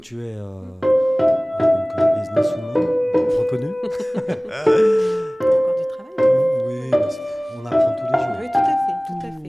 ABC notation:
X:1
M:3/4
L:1/16
Q:1/4=77
K:C
V:1 name="Felt piano"
z4 c2 e2 e2 e2 | d2 B2 B6 z2 | A4 c4 c4 | d4 e2 f2 g3 z |]